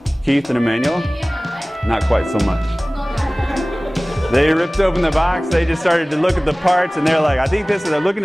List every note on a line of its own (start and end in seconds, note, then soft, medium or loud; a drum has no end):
0.05 0.25 D1 medium
0.05 kick loud
0.05 closed hi-hat medium
0.05 darbuka tek medium
0.28 snare soft
0.45 1.27 D5 loud
0.45 closed hi-hat medium
0.45 darbuka tek medium
0.65 darbuka tek soft
0.83 snare loud
0.83 closed hi-hat medium
0.83 darbuka tek medium
1.05 kick medium
1.23 1.66 F5 loud
1.23 kick medium
1.23 closed hi-hat medium
1.23 darbuka tek medium
1.44 snare soft
1.44 darbuka tek soft
1.62 2.80 E5 loud
1.62 closed hi-hat medium
1.62 darbuka tek soft
1.83 kick medium
2.01 2.19 C2 medium
2.01 snare soft
2.01 closed hi-hat medium
2.01 darbuka tek medium
2.18 3.51 C4 medium
2.18 3.52 E4 medium
2.23 3.53 F4 medium
2.23 3.55 G4 medium
2.23 darbuka tek soft
2.40 2.75 A1 medium
2.40 snare loud
2.40 closed hi-hat medium
2.40 darbuka tek soft
2.62 snare soft
2.79 4.31 D1 medium
2.79 2.89 D5 medium
2.79 closed hi-hat medium
2.79 darbuka tek medium
2.88 2.97 E5 medium
2.96 3.22 D5 medium
2.96 darbuka tek soft
3.17 3.97 C5 medium
3.17 kick loud
3.17 closed hi-hat medium
3.17 darbuka tek medium
3.38 kick medium
3.53 5.26 C4 medium
3.53 5.28 E4 medium
3.53 closed hi-hat medium
3.53 darbuka tek medium
3.59 5.29 F4 medium
3.59 5.31 G4 medium
3.77 darbuka tek soft
3.95 5.48 D5 medium
3.95 snare loud
3.95 open hi-hat medium
3.95 darbuka tek medium
4.16 kick medium
4.34 kick medium
4.34 closed hi-hat medium
4.34 darbuka tek medium
4.55 snare soft
4.55 darbuka tek soft
4.73 5.09 D1 medium
4.73 closed hi-hat medium
4.73 darbuka tek soft
4.96 snare medium
5.12 5.31 F1 loud
5.12 snare soft
5.12 closed hi-hat medium
5.12 darbuka tek medium
5.32 5.50 C4 medium
5.32 5.51 E4 medium
5.32 5.52 F4 medium
5.32 darbuka tek soft
5.36 5.52 G4 medium
5.51 5.70 C2 medium
5.51 snare loud
5.51 closed hi-hat medium
5.51 darbuka tek soft
5.74 snare soft
5.90 closed hi-hat medium
5.90 darbuka tek medium
6.11 closed hi-hat soft
6.11 darbuka tek soft
6.29 6.48 D1 medium
6.29 kick loud
6.29 closed hi-hat medium
6.29 darbuka tek soft
6.51 snare soft
6.68 7.43 G4 medium
6.68 closed hi-hat medium
6.68 darbuka tek medium
6.89 darbuka tek soft
7.07 snare loud
7.07 closed hi-hat medium
7.07 darbuka tek soft
7.28 kick medium
7.45 8.06 B4 loud
7.45 kick medium
7.45 closed hi-hat medium
7.45 darbuka tek medium
7.67 snare soft
7.67 darbuka tek soft
7.85 closed hi-hat medium
7.85 darbuka tek soft